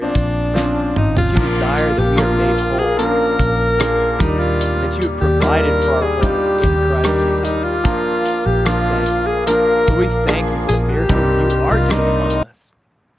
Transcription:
Already playing: A#1 A#2 F3 C4 D4 G#4 A#4 C5 D5
0.15 A#1, kick, closed hi-hat
0.54 F3 C4 C#4 F4, snare
0.62 D4
0.96 G#1 D#4, mid tom
1.17 F4, floor tom
1.35 A#1 A#2 F3 A#3 D4 A#4 F5 D6, kick, crash
1.77 closed hi-hat
1.98 A#1 G4
2.16 F3 A#3 D4 F4 A#4, cross-stick, closed hi-hat
2.58 closed hi-hat
2.78 G#4
2.97 F3 A#3 C#4 A#4, closed hi-hat
3.05 D4
3.39 A#1, kick, closed hi-hat
3.79 F3 A#3 D4 G#4, cross-stick, closed hi-hat
4.19 D#2 A#2 G3 D4 D#4 G4 A#4 D5, kick, closed hi-hat
4.40 F4
4.61 closed hi-hat
5.02 closed hi-hat
5.21 D#2 G4
5.40 G3 D4 D#4 F4 A#4, cross-stick, closed hi-hat
5.82 closed hi-hat
6.02 G#4
6.21 G3 D4 D#4 F4 G4, kick, closed hi-hat
6.63 D#2, kick, closed hi-hat
7.03 G3 D4 D#4 A#4, cross-stick, closed hi-hat
7.44 D#4, closed hi-hat
7.64 F4
7.84 A#1 F3 A#3 D4 A#4 F5, kick, closed hi-hat
8.26 closed hi-hat
8.46 A#1 G4
8.65 F3 A#3 D4 F4 A#4, cross-stick, closed hi-hat
9.06 closed hi-hat
9.26 G#4
9.46 F3 A#3 D4 A#4, closed hi-hat
9.88 A#1, kick, closed hi-hat
10.27 F3 A#3 D4 G#4, cross-stick, closed hi-hat
10.68 A#1 G#4, closed hi-hat
10.89 G4
11.09 C2 G2 G3 C4 D#4 A#4 D#5 C6, kick, closed hi-hat
11.50 closed hi-hat
11.71 C2 F4
11.90 G3 C4 D4 D#4 A#4, cross-stick, closed hi-hat
11.97 D#4
12.30 closed hi-hat

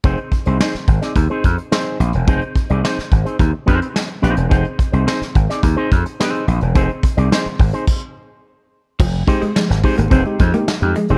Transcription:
0.04 F1 C4 D#4 G#4 C5, kick, closed hi-hat
0.17 closed hi-hat
0.32 muted clean electric guitar stroke, kick, closed hi-hat
0.45 C2 C4 D#4 G#4 C5, closed hi-hat
0.60 C4 D#4 G#4 C5, snare
0.75 muted slap bass stroke, snare
0.87 G#1, muted clean electric guitar stroke, kick, closed hi-hat
1.01 C4 D#4 G#4 D5, snare, closed hi-hat
1.16 D#2, muted clean electric guitar stroke, kick, closed hi-hat
1.30 C4 D#4 G#4 C5
1.44 F2, kick, closed hi-hat
1.58 muted clean electric guitar stroke, closed hi-hat
1.71 C4 D#4 G#4 C5, snare
1.87 closed hi-hat
2.00 A#1, muted clean electric guitar stroke, closed hi-hat
2.13 E1, muted clean electric guitar stroke, closed hi-hat
2.27 F1 C4 D#4 G#4 C5, kick, closed hi-hat
2.41 closed hi-hat
2.56 muted clean electric guitar stroke, kick, closed hi-hat
2.69 C2 C4 D#4 G#4 D5, closed hi-hat
2.83 C4 D#4 G#4 C5, snare
2.99 muted slap bass stroke, snare
3.11 G#1, muted clean electric guitar stroke, kick, closed hi-hat
3.25 C4 D#4 G#4 C5, closed hi-hat
3.39 D#2, muted clean electric guitar stroke, kick, closed hi-hat
3.53 muted clean electric guitar stroke
3.66 F2 C4 D#4 G#4 C5, kick, closed hi-hat
3.81 muted clean electric guitar stroke, closed hi-hat
3.94 muted clean electric guitar stroke, snare
4.08 muted clean electric guitar stroke
4.22 A#1 C4 D#4 G#4 C5, closed hi-hat
4.36 E1, muted clean electric guitar stroke, closed hi-hat
4.50 F1 C4 D#4 G#4 C5, kick, closed hi-hat
4.64 closed hi-hat
4.78 muted clean electric guitar stroke, kick, closed hi-hat
4.92 C2 C4 D#4 G#4 C5, closed hi-hat
5.06 C4 D#4 G#4 C5, snare
5.21 muted slap bass stroke, snare, closed hi-hat
5.35 G#1, muted clean electric guitar stroke, kick, closed hi-hat
5.49 C4 D#4 G#4 D5, snare, closed hi-hat
5.63 D#2, muted clean electric guitar stroke, kick, closed hi-hat
5.77 C4 D#4 G#4 C5
5.91 F2, muted clean electric guitar stroke, kick, closed hi-hat
6.06 muted clean electric guitar stroke, closed hi-hat
6.20 B3 D4 G4 B4, snare
6.31 C4 D#4 G#4 C5, closed hi-hat
6.47 A#1, muted clean electric guitar stroke, closed hi-hat
6.61 E1, muted clean electric guitar stroke, closed hi-hat
6.75 F1 C4 D#4 G#4 C5, kick, closed hi-hat
6.89 closed hi-hat
7.03 muted clean electric guitar stroke, kick, closed hi-hat
7.17 C2 C4 D#4 G#4 D5, closed hi-hat
7.31 C4 D#4 G#4 C5, snare
7.46 muted slap bass stroke, closed hi-hat
7.59 G#1, muted clean electric guitar stroke, kick, open hi-hat
7.73 C4 D#4 G#4 C5, closed hi-hat
7.87 kick, crash
9.00 F1 F3, kick, crash
9.13 closed hi-hat
9.27 G#3 C4 D#4 G4 G#4 C5, muted clean electric guitar stroke, kick, closed hi-hat
9.42 G#3 D#4 G4, muted slap bass stroke, closed hi-hat
9.56 F3 G#3, snare
9.69 G#1, muted clean electric guitar stroke, snare
9.83 G#3 C4 D#4 G4 G#4 C5, kick, open hi-hat
9.97 G#1 A#3 D#4 G4, muted clean electric guitar stroke, closed hi-hat
10.10 F1 C4 D#4 G#4 C5, kick, closed hi-hat
10.25 G#3 D#4 G4, muted clean electric guitar stroke, closed hi-hat
10.39 F2 F3 C4 D#4 G#4 C5, muted clean electric guitar stroke, kick, closed hi-hat
10.52 G#3 A#3 D#4 G4, muted clean electric guitar stroke, closed hi-hat
10.66 muted clean electric guitar stroke, snare
10.81 F2 G#3 D#4 G4, muted clean electric guitar stroke, closed hi-hat
10.96 F3 G#3, closed hi-hat
11.08 E1 G#3 C4 D#4 G4 G#4 C5, closed hi-hat

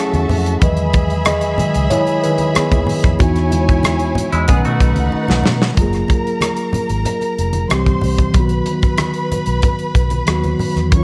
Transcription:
Already playing: F#3 A3 E4 F#4 A4 E5 A5
0.00 C#4 G#4
0.13 E2, closed hi-hat, muted conga, high conga
0.29 F2, open hi-hat, low conga
0.46 closed hi-hat
0.61 E2 D#3 F#3 G#3 G#4 B4 D#5 E5 B5, kick, closed hi-hat, muted conga
0.77 closed hi-hat
0.93 kick, closed hi-hat, high conga
1.10 closed hi-hat
1.25 G#4 D#5, cross-stick, closed hi-hat, muted conga, high conga
1.41 closed hi-hat, muted conga
1.58 D#3 F#3 G#3, muted fingered electric bass stroke, closed hi-hat, high conga, low conga
1.74 C#2, closed hi-hat
1.90 E4 C#5, closed hi-hat, low conga
2.07 closed hi-hat, muted conga
2.23 D#3 B4, closed hi-hat
2.38 closed hi-hat, high conga
2.54 B3 G#4, muted fingered electric bass stroke, cross-stick, closed hi-hat
2.72 D#2, kick, closed hi-hat, muted conga, high conga
2.87 open hi-hat, low conga
3.04 F2, kick, cross-stick, closed hi-hat
3.19 E2 E3 B3 D#4 E4 F#4 C#5 G#5, kick, closed hi-hat, muted conga
3.36 cross-stick, closed hi-hat, muted conga
3.50 G#3 E4, closed hi-hat, high conga
3.69 kick, closed hi-hat
3.83 cross-stick, closed hi-hat, muted conga, high conga
3.99 closed hi-hat, muted conga
4.15 muted fingered electric bass stroke, closed hi-hat, high conga, low conga
4.32 E2 G#3 E4, closed hi-hat
4.48 B1 D#3 A3 B3 C#4 D#4 G#4 B4 F#5, kick, closed hi-hat, muted conga, low conga
4.65 B2 A3 F#4, closed hi-hat
4.80 B1, kick, closed hi-hat
4.96 C#2, closed hi-hat, high conga
5.12 muted fingered electric bass stroke, muted conga
5.28 B1, snare, muted conga, high conga
5.44 B2, snare, low conga
5.62 snare
5.74 F#1 F#3 G#3 A#4 A#5, kick, closed hi-hat, muted conga
5.79 A#3 F4 G#4
5.93 cross-stick, closed hi-hat, muted conga
6.08 kick, closed hi-hat, high conga
6.27 closed hi-hat
6.41 cross-stick, closed hi-hat, high conga
6.57 closed hi-hat
6.73 muted fingered electric bass stroke, closed hi-hat, high conga, low conga
6.89 G#1, closed hi-hat
7.05 closed hi-hat, muted conga, low conga
7.21 closed hi-hat, muted conga
7.38 F1, closed hi-hat
7.53 closed hi-hat, high conga
7.69 C2 E3 G3 C4 G4 C5 C6, cross-stick, closed hi-hat, muted conga
7.86 kick, closed hi-hat, muted conga, high conga
8.01 C2, open hi-hat, low conga
8.18 kick, closed hi-hat
8.32 B1 D#3 F#3, kick, closed hi-hat
8.36 B3 F#4 B4 B5
8.49 closed hi-hat
8.66 closed hi-hat, high conga
8.82 kick, closed hi-hat
8.98 cross-stick, closed hi-hat, muted conga, high conga
9.14 closed hi-hat
9.32 muted fingered electric bass stroke, closed hi-hat, high conga, low conga
9.46 B1, closed hi-hat
9.62 kick, closed hi-hat, muted conga, low conga
9.79 closed hi-hat
9.95 B1, kick, closed hi-hat
10.10 closed hi-hat, high conga
10.26 D#2 D#3 F#3 B3, cross-stick, closed hi-hat, muted conga
10.30 F#4
10.44 closed hi-hat, muted conga, high conga
10.59 open hi-hat, low conga
10.76 E2, cross-stick, closed hi-hat
10.89 D#2 D#3 F#3 C#5 C#6, kick, closed hi-hat, muted conga
10.95 C#4 F4

